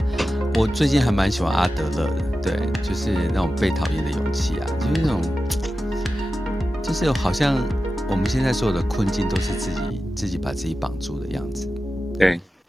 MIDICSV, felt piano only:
0, 0, Header, 1, 2, 480
1, 0, Start_track
1, 0, Tempo, 550459
1, 957, Time_signature, 4, 2, 24, 8
1, 10747, End_track
2, 0, Start_track
2, 0, Title_t, "Felt piano"
2, 0, Program_c, 0, 0
2, 0, Control_c, 0, 64, 127
2, 0, Note_on_c, 0, 56, 73
2, 0, Note_on_c, 0, 61, 81
2, 0, Note_on_c, 0, 65, 82
2, 7, Note_off_c, 0, 56, 0
2, 7, Note_on_c, 0, 56, 88
2, 120, Note_off_c, 0, 65, 0
2, 120, Note_on_c, 0, 65, 76
2, 187, Note_off_c, 0, 65, 0
2, 241, Note_off_c, 0, 56, 0
2, 241, Note_on_c, 0, 56, 102
2, 308, Note_off_c, 0, 56, 0
2, 360, Note_on_c, 0, 65, 83
2, 473, Note_off_c, 0, 65, 0
2, 479, Note_on_c, 0, 56, 106
2, 547, Note_off_c, 0, 56, 0
2, 723, Note_off_c, 0, 61, 0
2, 723, Note_on_c, 0, 61, 77
2, 834, Note_off_c, 0, 61, 0
2, 839, Note_on_c, 0, 56, 102
2, 948, Note_off_c, 0, 56, 0
2, 961, Note_on_c, 0, 56, 96
2, 969, Control_c, 0, 64, 0
2, 1028, Note_off_c, 0, 56, 0
2, 1084, Note_on_c, 0, 65, 74
2, 1135, Control_c, 0, 64, 127
2, 1149, Note_off_c, 0, 65, 0
2, 1203, Note_on_c, 0, 61, 80
2, 1314, Note_off_c, 0, 61, 0
2, 1324, Note_on_c, 0, 56, 104
2, 1435, Note_off_c, 0, 56, 0
2, 1437, Note_on_c, 0, 65, 80
2, 1551, Note_off_c, 0, 65, 0
2, 1562, Note_on_c, 0, 56, 81
2, 1674, Note_off_c, 0, 56, 0
2, 1679, Note_on_c, 0, 61, 74
2, 1792, Note_off_c, 0, 61, 0
2, 1917, Note_on_c, 0, 56, 81
2, 1986, Note_off_c, 0, 56, 0
2, 2034, Note_on_c, 0, 65, 75
2, 2104, Note_off_c, 0, 65, 0
2, 2155, Note_on_c, 0, 56, 105
2, 2225, Note_off_c, 0, 56, 0
2, 2272, Note_on_c, 0, 65, 81
2, 2389, Note_off_c, 0, 65, 0
2, 2389, Note_on_c, 0, 56, 107
2, 2462, Note_off_c, 0, 56, 0
2, 2508, Note_on_c, 0, 65, 77
2, 2581, Note_off_c, 0, 65, 0
2, 2628, Note_on_c, 0, 61, 77
2, 2747, Note_off_c, 0, 61, 0
2, 2752, Note_on_c, 0, 56, 100
2, 2869, Note_off_c, 0, 56, 0
2, 2870, Note_on_c, 0, 65, 84
2, 2988, Note_off_c, 0, 65, 0
2, 2994, Note_on_c, 0, 56, 81
2, 3110, Note_off_c, 0, 56, 0
2, 3116, Note_on_c, 0, 61, 80
2, 3231, Note_off_c, 0, 61, 0
2, 3355, Note_on_c, 0, 56, 82
2, 3424, Note_off_c, 0, 56, 0
2, 3473, Note_on_c, 0, 65, 80
2, 3544, Note_off_c, 0, 65, 0
2, 3599, Note_on_c, 0, 56, 97
2, 3666, Note_off_c, 0, 56, 0
2, 3718, Note_on_c, 0, 65, 75
2, 3832, Note_off_c, 0, 65, 0
2, 3839, Note_on_c, 0, 56, 107
2, 3907, Note_off_c, 0, 56, 0
2, 3959, Note_on_c, 0, 65, 78
2, 4027, Note_off_c, 0, 65, 0
2, 4082, Note_on_c, 0, 61, 79
2, 4194, Note_off_c, 0, 61, 0
2, 4200, Note_on_c, 0, 56, 106
2, 4313, Note_off_c, 0, 56, 0
2, 4318, Note_on_c, 0, 65, 84
2, 4431, Note_on_c, 0, 56, 79
2, 4432, Note_off_c, 0, 65, 0
2, 4548, Note_off_c, 0, 56, 0
2, 4552, Note_on_c, 0, 61, 79
2, 4669, Note_off_c, 0, 61, 0
2, 4795, Note_on_c, 0, 56, 82
2, 4807, Control_c, 0, 64, 0
2, 4865, Note_off_c, 0, 56, 0
2, 4916, Note_on_c, 0, 65, 75
2, 4970, Control_c, 0, 64, 127
2, 4985, Note_off_c, 0, 65, 0
2, 5039, Note_on_c, 0, 56, 101
2, 5107, Note_off_c, 0, 56, 0
2, 5161, Note_on_c, 0, 65, 76
2, 5273, Note_off_c, 0, 65, 0
2, 5282, Note_on_c, 0, 56, 103
2, 5348, Note_off_c, 0, 56, 0
2, 5400, Note_on_c, 0, 65, 77
2, 5467, Note_off_c, 0, 65, 0
2, 5518, Note_on_c, 0, 63, 77
2, 5632, Note_off_c, 0, 63, 0
2, 5634, Note_on_c, 0, 56, 105
2, 5750, Note_off_c, 0, 56, 0
2, 5758, Note_on_c, 0, 65, 91
2, 5872, Note_off_c, 0, 65, 0
2, 5876, Note_on_c, 0, 56, 80
2, 5991, Note_off_c, 0, 56, 0
2, 5993, Note_on_c, 0, 63, 85
2, 6109, Note_off_c, 0, 63, 0
2, 6232, Note_on_c, 0, 56, 88
2, 6303, Note_off_c, 0, 56, 0
2, 6351, Note_on_c, 0, 65, 74
2, 6423, Note_off_c, 0, 65, 0
2, 6470, Note_on_c, 0, 56, 105
2, 6542, Note_off_c, 0, 56, 0
2, 6594, Note_on_c, 0, 65, 74
2, 6710, Note_off_c, 0, 65, 0
2, 6712, Note_on_c, 0, 56, 103
2, 6783, Note_off_c, 0, 56, 0
2, 6830, Note_on_c, 0, 65, 74
2, 6902, Note_off_c, 0, 65, 0
2, 6953, Note_on_c, 0, 63, 81
2, 7069, Note_off_c, 0, 63, 0
2, 7073, Note_on_c, 0, 56, 107
2, 7189, Note_off_c, 0, 56, 0
2, 7189, Note_on_c, 0, 65, 81
2, 7307, Note_off_c, 0, 65, 0
2, 7312, Note_on_c, 0, 56, 75
2, 7429, Note_off_c, 0, 56, 0
2, 7431, Note_on_c, 0, 63, 81
2, 7548, Note_off_c, 0, 63, 0
2, 7672, Note_on_c, 0, 56, 89
2, 7743, Note_off_c, 0, 56, 0
2, 7790, Note_on_c, 0, 65, 75
2, 7862, Note_off_c, 0, 65, 0
2, 7907, Note_on_c, 0, 56, 115
2, 7980, Note_off_c, 0, 56, 0
2, 8024, Note_on_c, 0, 65, 84
2, 8145, Note_off_c, 0, 65, 0
2, 8151, Note_on_c, 0, 56, 102
2, 8222, Note_off_c, 0, 56, 0
2, 8273, Note_on_c, 0, 65, 77
2, 8343, Note_off_c, 0, 65, 0
2, 8389, Note_on_c, 0, 63, 83
2, 8507, Note_off_c, 0, 63, 0
2, 8507, Note_on_c, 0, 56, 99
2, 8619, Note_off_c, 0, 56, 0
2, 8632, Note_on_c, 0, 56, 74
2, 8648, Control_c, 0, 64, 0
2, 8703, Note_off_c, 0, 56, 0
2, 8753, Note_on_c, 0, 65, 55
2, 8778, Control_c, 0, 64, 127
2, 8824, Note_off_c, 0, 65, 0
2, 8870, Note_on_c, 0, 61, 54
2, 8988, Note_off_c, 0, 61, 0
2, 8992, Note_on_c, 0, 56, 77
2, 9109, Note_off_c, 0, 56, 0
2, 9109, Note_on_c, 0, 65, 59
2, 9225, Note_on_c, 0, 56, 55
2, 9227, Note_off_c, 0, 65, 0
2, 9345, Note_off_c, 0, 56, 0
2, 9348, Note_on_c, 0, 61, 56
2, 9467, Note_off_c, 0, 61, 0
2, 9591, Note_on_c, 0, 56, 61
2, 9663, Note_off_c, 0, 56, 0
2, 9712, Note_on_c, 0, 65, 58
2, 9783, Note_off_c, 0, 65, 0
2, 9833, Note_on_c, 0, 56, 81
2, 9903, Note_off_c, 0, 56, 0
2, 9949, Note_on_c, 0, 65, 59
2, 10067, Note_off_c, 0, 65, 0
2, 10068, Note_on_c, 0, 56, 78
2, 10141, Note_off_c, 0, 56, 0
2, 10193, Note_on_c, 0, 65, 54
2, 10264, Note_off_c, 0, 65, 0
2, 10316, Note_on_c, 0, 61, 58
2, 10431, Note_off_c, 0, 61, 0
2, 10434, Note_on_c, 0, 56, 72
2, 10550, Note_off_c, 0, 56, 0
2, 10554, Note_on_c, 0, 65, 61
2, 10670, Note_off_c, 0, 65, 0
2, 10670, Note_on_c, 0, 56, 57
2, 10747, Note_off_c, 0, 56, 0
2, 10747, End_track
0, 0, End_of_file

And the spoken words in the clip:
我最近还蛮喜欢阿德勒的，对，就是那种被讨厌的勇气啊，就是那种，就是好像我们现在所有的困境都是自己自己把自己绑住的样子。对，